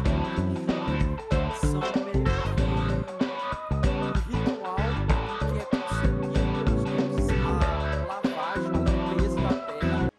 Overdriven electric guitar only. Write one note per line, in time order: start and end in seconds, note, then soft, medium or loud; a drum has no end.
0.05 0.35 F#3 medium
0.05 0.35 C4 medium
0.05 0.35 E4 medium
0.05 0.36 A4 medium
0.56 muted overdriven electric guitar stroke soft
0.68 0.81 F3 medium
0.68 0.81 B3 medium
0.68 0.81 D#4 medium
0.68 0.82 G#4 medium
0.81 0.98 F#3 medium
0.81 0.98 C4 medium
0.81 0.98 E4 medium
0.81 0.99 A4 medium
1.00 muted overdriven electric guitar stroke soft
1.18 muted overdriven electric guitar stroke medium
1.31 1.55 F#3 medium
1.31 1.55 C4 medium
1.31 1.55 E4 medium
1.31 1.55 A4 loud
1.63 muted overdriven electric guitar stroke soft
1.81 1.93 F#3 medium
1.81 1.93 C4 medium
1.81 1.94 E4 medium
1.81 1.94 A4 medium
1.94 muted overdriven electric guitar stroke soft
2.26 2.46 F#3 medium
2.26 2.45 C4 medium
2.26 2.44 E4 medium
2.26 2.44 A4 medium
2.45 muted overdriven electric guitar stroke soft
2.57 2.87 G3 medium
2.57 2.87 B3 medium
2.57 2.87 C#4 loud
2.57 2.88 A4 loud
3.08 muted overdriven electric guitar stroke soft
3.20 3.50 G3 medium
3.20 3.50 B3 medium
3.20 3.50 C#4 medium
3.20 3.51 B4 medium
3.52 muted overdriven electric guitar stroke soft
3.71 muted overdriven electric guitar stroke soft
3.83 4.07 G3 medium
3.83 4.07 B3 medium
3.83 4.07 C#4 medium
3.83 4.08 A4 medium
4.15 muted overdriven electric guitar stroke soft
4.34 4.45 G3 medium
4.34 4.45 B3 medium
4.34 4.46 C#4 medium
4.34 4.47 B4 medium
4.46 muted overdriven electric guitar stroke soft
4.65 muted overdriven electric guitar stroke soft
4.78 5.01 G3 medium
4.78 4.97 B3 medium
4.78 4.96 C#4 loud
4.78 4.95 A4 medium
4.97 muted overdriven electric guitar stroke soft
5.09 5.39 G3 medium
5.09 5.39 B3 medium
5.09 5.39 C#4 medium
5.09 5.40 A4 medium
5.60 muted overdriven electric guitar stroke soft
5.72 6.02 G3 medium
5.72 6.02 B3 medium
5.72 6.02 C#4 medium
5.72 6.03 A4 medium
6.04 muted overdriven electric guitar stroke soft
6.23 muted overdriven electric guitar stroke soft
6.35 6.58 G3 medium
6.35 6.59 B3 loud
6.35 6.59 C#4 medium
6.35 6.59 A4 loud
6.67 muted overdriven electric guitar stroke soft
6.85 6.97 G3 medium
6.85 6.98 B3 medium
6.85 6.98 C#4 medium
6.85 6.98 A4 medium
6.98 muted overdriven electric guitar stroke soft
7.29 7.49 G3 medium
7.29 7.48 B3 medium
7.29 7.48 C#4 medium
7.29 7.47 A4 medium
7.48 muted overdriven electric guitar stroke soft
7.60 7.90 F#3 medium
7.60 7.91 C4 medium
7.60 7.91 E4 loud
7.60 7.91 A4 loud
8.11 muted overdriven electric guitar stroke medium
8.24 8.54 F#3 loud
8.24 8.54 C4 medium
8.24 8.54 E4 medium
8.24 8.55 B4 medium
8.55 muted overdriven electric guitar stroke soft
8.74 muted overdriven electric guitar stroke medium
8.86 9.10 F#3 medium
8.86 9.10 C4 medium
8.86 9.11 E4 medium
8.86 9.11 A4 loud
9.18 muted overdriven electric guitar stroke soft
9.37 9.48 F#3 medium
9.37 9.49 C4 medium
9.37 9.49 E4 medium
9.37 9.50 B4 medium
9.50 muted overdriven electric guitar stroke soft
9.68 muted overdriven electric guitar stroke medium
9.81 10.05 F#3 medium
9.81 10.00 C4 medium
9.81 9.99 E4 medium
9.81 9.99 A4 loud
10.00 muted overdriven electric guitar stroke soft